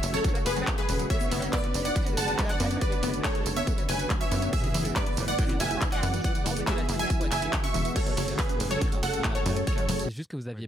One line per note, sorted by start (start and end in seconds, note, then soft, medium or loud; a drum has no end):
0.03 0.21 F#1 loud
0.03 0.18 C#3 medium
0.03 0.18 G#3 loud
0.03 0.18 A3 medium
0.03 0.18 F#4 loud
0.03 open hi-hat loud
0.03 tambourine medium
0.14 0.21 F#3 medium
0.14 0.41 A4 medium
0.14 0.41 C#5 medium
0.14 0.41 C#5 loud
0.14 closed hi-hat soft
0.14 tambourine soft
0.24 0.39 C#3 medium
0.24 0.39 G#3 loud
0.24 0.39 A3 medium
0.24 0.27 F#4 medium
0.24 0.39 F#4 medium
0.24 kick loud
0.24 closed hi-hat medium
0.24 tambourine soft
0.35 0.43 F#4 medium
0.35 closed hi-hat medium
0.35 tambourine soft
0.46 0.63 F#1 loud
0.46 0.73 G#4 medium
0.46 0.73 B4 loud
0.46 0.73 B4 medium
0.46 open hi-hat loud
0.46 tambourine medium
0.56 0.64 C#3 medium
0.56 0.62 F#3 loud
0.56 0.64 G#3 medium
0.56 0.64 A3 loud
0.56 0.64 F#4 medium
0.56 closed hi-hat soft
0.56 tambourine soft
0.67 0.82 C#3 medium
0.67 0.70 F#3 medium
0.67 0.82 G#3 medium
0.67 0.82 A3 medium
0.67 0.82 F#4 medium
0.67 kick loud
0.67 clap loud
0.67 closed hi-hat medium
0.67 tambourine soft
0.78 0.81 G#3 medium
0.78 1.05 G#4 medium
0.78 1.05 B4 medium
0.78 1.05 B4 loud
0.78 closed hi-hat medium
0.89 1.06 E1 loud
0.89 0.94 C#3 medium
0.89 1.04 C#3 medium
0.89 1.04 G#3 medium
0.89 1.04 A3 medium
0.89 1.04 F#4 medium
0.89 open hi-hat medium
0.89 tambourine medium
0.99 1.02 F#3 medium
0.99 closed hi-hat medium
0.99 tambourine soft
1.10 1.25 D3 medium
1.10 1.25 B3 medium
1.10 1.25 C#4 medium
1.10 1.25 F#4 medium
1.10 1.47 C#5 medium
1.10 1.47 E5 loud
1.10 kick loud
1.10 closed hi-hat medium
1.10 tambourine soft
1.21 1.28 B3 medium
1.21 closed hi-hat soft
1.21 tambourine soft
1.31 1.49 F#1 loud
1.31 1.39 D3 medium
1.31 1.39 B3 loud
1.31 1.39 B3 medium
1.31 1.39 C#4 medium
1.31 1.39 F#4 medium
1.31 open hi-hat loud
1.31 tambourine medium
1.42 1.57 D3 medium
1.42 1.57 B3 medium
1.42 1.57 C#4 medium
1.42 1.57 F#4 medium
1.42 closed hi-hat medium
1.42 tambourine soft
1.53 1.61 A3 medium
1.53 1.80 B4 medium
1.53 1.80 D5 loud
1.53 kick loud
1.53 clap loud
1.53 closed hi-hat medium
1.53 tambourine soft
1.64 1.67 F#4 medium
1.64 closed hi-hat medium
1.74 1.92 F#1 loud
1.74 1.89 D3 medium
1.74 1.89 B3 loud
1.74 1.89 C#4 medium
1.74 1.89 F#4 medium
1.74 open hi-hat medium
1.74 tambourine medium
1.85 1.93 B3 medium
1.85 2.12 D5 medium
1.85 2.12 F#5 loud
1.85 closed hi-hat medium
1.85 tambourine soft
1.96 2.11 D3 medium
1.96 2.11 B3 medium
1.96 2.11 C#4 medium
1.96 2.11 F#4 loud
1.96 1.99 B4 medium
1.96 kick loud
1.96 closed hi-hat medium
1.96 tambourine soft
2.06 2.14 B4 medium
2.06 closed hi-hat medium
2.06 tambourine soft
2.17 2.35 F#1 medium
2.17 2.45 F#5 medium
2.17 2.45 A5 loud
2.17 2.45 A5 medium
2.17 open hi-hat loud
2.17 tambourine medium
2.28 2.35 D3 loud
2.28 2.35 B3 medium
2.28 2.35 C#4 medium
2.28 2.35 F#4 medium
2.28 2.33 B4 medium
2.28 closed hi-hat soft
2.28 tambourine soft
2.39 2.54 D3 medium
2.39 2.46 A3 medium
2.39 2.54 B3 medium
2.39 2.54 C#4 medium
2.39 2.54 F#4 medium
2.39 kick loud
2.39 clap loud
2.39 closed hi-hat medium
2.39 tambourine soft
2.49 2.77 D5 medium
2.49 2.77 F#5 medium
2.49 2.77 F#5 loud
2.49 closed hi-hat medium
2.60 2.78 F#2 loud
2.60 2.75 D3 medium
2.60 2.65 B3 loud
2.60 2.75 B3 medium
2.60 2.75 C#4 medium
2.60 2.75 F#4 medium
2.60 open hi-hat medium
2.60 tambourine medium
2.71 2.76 B3 medium
2.71 closed hi-hat medium
2.71 tambourine soft
2.81 2.96 D3 medium
2.81 2.97 B3 medium
2.81 2.97 C#4 medium
2.81 2.96 F#4 medium
2.81 3.18 B4 medium
2.81 3.18 D5 loud
2.81 3.18 D5 medium
2.81 kick loud
2.81 closed hi-hat medium
2.81 tambourine soft
2.92 3.00 B3 medium
2.92 closed hi-hat medium
2.92 tambourine soft
3.03 3.21 F#1 loud
3.03 3.10 D3 medium
3.03 3.11 B3 loud
3.03 3.10 B3 medium
3.03 3.10 C#4 medium
3.03 3.10 F#4 medium
3.03 open hi-hat loud
3.03 tambourine medium
3.14 3.29 D3 medium
3.14 3.29 B3 loud
3.14 3.29 C#4 medium
3.14 3.29 F#4 medium
3.14 closed hi-hat medium
3.14 tambourine soft
3.24 3.32 A3 medium
3.24 3.52 A4 medium
3.24 3.52 C#5 medium
3.24 3.52 C#5 loud
3.24 kick loud
3.24 clap loud
3.24 closed hi-hat medium
3.24 tambourine soft
3.35 3.38 F#4 medium
3.35 closed hi-hat medium
3.46 3.63 F#1 loud
3.46 3.61 D3 loud
3.46 3.61 B3 medium
3.46 3.61 C#4 loud
3.46 3.61 F#4 medium
3.46 open hi-hat medium
3.46 tambourine medium
3.56 3.64 B3 medium
3.56 3.84 C#5 medium
3.56 3.84 E5 loud
3.56 closed hi-hat medium
3.56 tambourine soft
3.67 3.82 D3 medium
3.67 3.82 B3 loud
3.67 3.82 C#4 medium
3.67 3.82 F#4 medium
3.67 3.70 B4 medium
3.67 kick loud
3.67 closed hi-hat medium
3.67 tambourine soft
3.78 3.86 B4 medium
3.78 closed hi-hat medium
3.78 tambourine soft
3.89 4.06 F#1 medium
3.89 4.16 B4 medium
3.89 4.16 G#5 loud
3.89 4.16 G#5 medium
3.89 open hi-hat loud
3.89 tambourine medium
3.99 4.07 D3 medium
3.99 4.07 B3 medium
3.99 4.07 C#4 loud
3.99 4.07 F#4 medium
3.99 4.04 B4 medium
3.99 closed hi-hat medium
3.99 tambourine soft
4.10 4.25 D3 medium
4.10 4.18 A3 medium
4.10 4.25 B3 medium
4.10 4.25 C#4 medium
4.10 4.25 F#4 medium
4.10 kick loud
4.10 clap loud
4.10 closed hi-hat medium
4.10 tambourine soft
4.21 4.48 C#5 medium
4.21 4.48 E5 medium
4.21 4.48 E5 loud
4.21 closed hi-hat medium
4.31 4.49 F#2 loud
4.31 4.46 D3 medium
4.31 4.46 B3 medium
4.31 4.37 B3 loud
4.31 4.46 C#4 medium
4.31 4.46 F#4 medium
4.31 open hi-hat medium
4.31 tambourine medium
4.42 4.47 B3 medium
4.42 closed hi-hat medium
4.42 tambourine soft
4.53 4.68 E3 medium
4.53 4.68 G#3 medium
4.53 4.68 B3 medium
4.53 4.68 F#4 medium
4.53 4.89 G#4 medium
4.53 4.89 E5 loud
4.53 kick loud
4.53 closed hi-hat medium
4.53 tambourine soft
4.64 4.71 E3 medium
4.64 closed hi-hat medium
4.64 tambourine soft
4.74 4.92 F#1 loud
4.74 4.82 E3 loud
4.74 4.82 E3 medium
4.74 4.82 G#3 medium
4.74 4.82 B3 medium
4.74 4.82 F#4 medium
4.74 open hi-hat loud
4.74 tambourine medium
4.85 5.00 E3 medium
4.85 5.00 G#3 medium
4.85 5.00 B3 medium
4.85 5.00 F#4 medium
4.85 closed hi-hat medium
4.85 tambourine soft
4.96 5.03 D3 medium
4.96 5.23 B4 medium
4.96 5.23 D5 loud
4.96 kick loud
4.96 clap loud
4.96 closed hi-hat medium
4.96 tambourine soft
5.06 5.10 B3 medium
5.06 closed hi-hat medium
5.17 5.35 F#1 loud
5.17 5.32 E3 loud
5.17 5.32 G#3 medium
5.17 5.32 B3 medium
5.17 5.32 F#4 loud
5.17 open hi-hat medium
5.17 tambourine medium
5.28 5.36 E3 medium
5.28 5.55 D5 medium
5.28 5.55 F#5 loud
5.28 closed hi-hat medium
5.28 tambourine soft
5.39 5.54 E3 medium
5.39 5.54 G#3 medium
5.39 5.54 B3 loud
5.39 5.42 E4 medium
5.39 5.54 F#4 loud
5.39 kick loud
5.39 closed hi-hat medium
5.39 tambourine soft
5.49 5.57 E4 medium
5.49 closed hi-hat medium
5.49 tambourine soft
5.60 5.78 F#1 medium
5.60 5.87 E5 medium
5.60 5.87 G#5 loud
5.60 open hi-hat loud
5.60 tambourine medium
5.71 5.78 E3 medium
5.71 5.78 G#3 medium
5.71 5.78 B3 medium
5.71 5.76 E4 medium
5.71 5.78 F#4 medium
5.71 closed hi-hat medium
5.71 tambourine soft
5.81 5.89 D3 medium
5.81 5.97 E3 medium
5.81 5.97 G#3 medium
5.81 5.97 B3 medium
5.81 5.97 F#4 loud
5.81 kick loud
5.81 clap loud
5.81 closed hi-hat medium
5.81 tambourine soft
5.92 6.20 D5 medium
5.92 6.19 F#5 medium
5.92 6.20 F#5 loud
5.92 closed hi-hat medium
6.03 6.21 F#2 loud
6.03 6.08 E3 loud
6.03 6.18 E3 medium
6.03 6.18 G#3 medium
6.03 6.18 B3 medium
6.03 6.18 F#4 medium
6.03 open hi-hat medium
6.03 tambourine medium
6.14 6.19 E3 medium
6.14 closed hi-hat medium
6.14 tambourine soft
6.24 6.39 E3 medium
6.24 6.39 G#3 medium
6.24 6.39 B3 medium
6.24 6.39 F#4 medium
6.24 6.61 D5 medium
6.24 6.61 F#5 loud
6.24 kick loud
6.24 closed hi-hat medium
6.24 tambourine soft
6.35 6.43 E3 medium
6.35 closed hi-hat medium
6.35 tambourine soft
6.46 6.63 F#1 loud
6.46 6.53 E3 loud
6.46 6.53 E3 medium
6.46 6.53 G#3 medium
6.46 6.53 B3 medium
6.46 6.53 F#4 medium
6.46 open hi-hat loud
6.46 tambourine medium
6.57 6.72 E3 medium
6.57 6.72 G#3 medium
6.57 6.72 B3 medium
6.57 6.72 F#4 medium
6.57 closed hi-hat medium
6.57 tambourine soft
6.67 6.75 D3 medium
6.67 6.95 G#4 medium
6.67 6.95 E5 loud
6.67 6.95 E5 medium
6.67 kick loud
6.67 clap loud
6.67 closed hi-hat medium
6.67 tambourine soft
6.78 6.81 B3 medium
6.78 closed hi-hat medium
6.89 7.06 F#1 loud
6.89 7.04 E3 medium
6.89 7.04 G#3 medium
6.89 7.04 B3 medium
6.89 7.04 F#4 loud
6.89 open hi-hat medium
6.89 tambourine medium
6.99 7.07 E3 medium
6.99 7.27 E5 medium
6.99 7.27 G#5 loud
6.99 closed hi-hat medium
6.99 tambourine soft
7.10 7.25 E3 loud
7.10 7.25 G#3 loud
7.10 7.25 B3 medium
7.10 7.13 E4 medium
7.10 7.25 F#4 loud
7.10 kick loud
7.10 closed hi-hat medium
7.10 tambourine soft
7.21 7.28 E4 medium
7.21 closed hi-hat medium
7.21 tambourine soft
7.31 7.49 F#1 loud
7.31 7.59 E5 medium
7.31 7.59 G#5 loud
7.31 7.59 G#5 medium
7.31 clap medium
7.31 open hi-hat loud
7.31 tambourine medium
7.42 7.50 E3 medium
7.42 7.50 G#3 medium
7.42 7.50 B3 medium
7.42 7.47 E4 medium
7.42 7.50 F#4 loud
7.42 closed hi-hat medium
7.42 tambourine soft
7.53 7.61 D3 medium
7.53 7.68 E3 medium
7.53 7.68 G#3 medium
7.53 7.68 B3 medium
7.53 7.68 F#4 medium
7.53 kick loud
7.53 clap loud
7.53 closed hi-hat medium
7.53 tambourine soft
7.64 7.91 E5 medium
7.64 7.91 C#6 loud
7.64 7.91 C#6 medium
7.64 closed hi-hat medium
7.64 tambourine soft
7.74 7.92 E1 loud
7.74 7.79 E3 loud
7.74 7.89 E3 medium
7.74 7.89 G#3 medium
7.74 7.89 B3 medium
7.74 7.89 F#4 medium
7.74 open hi-hat medium
7.74 tambourine medium
7.85 7.90 E3 medium
7.85 closed hi-hat medium
7.85 tambourine soft
7.96 8.11 C#3 medium
7.96 8.11 G#3 medium
7.96 8.11 A3 medium
7.96 8.11 F#4 medium
7.96 8.32 A4 medium
7.96 8.32 C#5 loud
7.96 kick loud
7.96 closed hi-hat medium
7.96 ride medium
7.96 tambourine soft
7.96 crash medium
8.06 8.14 F#3 medium
8.06 closed hi-hat medium
8.06 tambourine soft
8.17 8.35 F#1 loud
8.17 8.25 C#3 medium
8.17 8.25 F#3 medium
8.17 8.25 G#3 medium
8.17 8.25 A3 medium
8.17 8.25 F#4 medium
8.17 open hi-hat loud
8.17 ride medium
8.17 tambourine medium
8.28 8.43 C#3 medium
8.28 8.43 G#3 medium
8.28 8.43 A3 loud
8.28 8.43 F#4 medium
8.28 closed hi-hat medium
8.28 tambourine soft
8.39 8.46 E3 medium
8.39 8.66 G#4 medium
8.39 8.66 B4 loud
8.39 kick loud
8.39 clap loud
8.39 closed hi-hat medium
8.39 ride medium
8.39 tambourine soft
8.49 8.52 C#4 medium
8.49 closed hi-hat medium
8.60 8.78 F#1 loud
8.60 8.75 C#3 medium
8.60 8.75 G#3 medium
8.60 8.75 A3 medium
8.60 8.75 F#4 medium
8.60 open hi-hat loud
8.60 ride medium
8.60 tambourine medium
8.71 8.78 F#3 medium
8.71 8.98 A4 medium
8.71 8.98 C#5 loud
8.71 closed hi-hat medium
8.71 tambourine soft
8.81 8.96 C#3 medium
8.81 8.96 G#3 medium
8.81 8.96 A3 loud
8.81 8.85 F#4 medium
8.81 8.96 F#4 medium
8.81 kick loud
8.81 closed hi-hat medium
8.81 ride medium
8.81 tambourine soft
8.92 9.00 F#4 medium
8.92 closed hi-hat medium
8.92 tambourine soft
9.03 9.21 F#1 medium
9.03 9.30 A4 medium
9.03 9.30 F#5 loud
9.03 open hi-hat loud
9.03 ride medium
9.03 tambourine medium
9.14 9.21 C#3 medium
9.14 9.21 G#3 medium
9.14 9.21 A3 medium
9.14 9.19 F#4 medium
9.14 9.21 F#4 medium
9.14 closed hi-hat medium
9.14 tambourine soft
9.24 9.39 C#3 medium
9.24 9.32 E3 medium
9.24 9.39 G#3 medium
9.24 9.39 A3 medium
9.24 9.39 F#4 medium
9.24 kick loud
9.24 clap loud
9.24 closed hi-hat medium
9.24 ride medium
9.24 tambourine soft
9.35 9.62 A4 medium
9.35 9.62 C#5 loud
9.35 9.62 C#5 medium
9.35 closed hi-hat medium
9.46 9.63 F#2 loud
9.46 9.61 C#3 medium
9.46 9.51 F#3 loud
9.46 9.61 G#3 medium
9.46 9.61 A3 medium
9.46 9.61 F#4 medium
9.46 open hi-hat medium
9.46 ride medium
9.46 tambourine medium
9.56 9.62 F#3 medium
9.56 closed hi-hat medium
9.56 tambourine soft
9.67 9.82 C#3 medium
9.67 9.82 G#3 medium
9.67 9.82 A3 medium
9.67 9.82 F#4 medium
9.67 10.04 A4 medium
9.67 10.04 C#5 loud
9.67 kick loud
9.67 closed hi-hat medium
9.67 ride medium
9.67 tambourine soft
9.78 9.86 F#3 medium
9.78 closed hi-hat medium
9.78 tambourine soft
9.88 10.06 F#1 loud
9.88 9.96 C#3 medium
9.88 9.96 F#3 medium
9.88 9.96 G#3 medium
9.88 9.96 A3 medium
9.88 9.96 F#4 medium
9.88 open hi-hat loud
9.88 ride medium
9.88 tambourine medium
9.99 10.09 C#3 medium
9.99 10.09 G#3 medium
9.99 10.09 A3 medium
9.99 10.09 F#4 medium
9.99 closed hi-hat medium
9.99 tambourine soft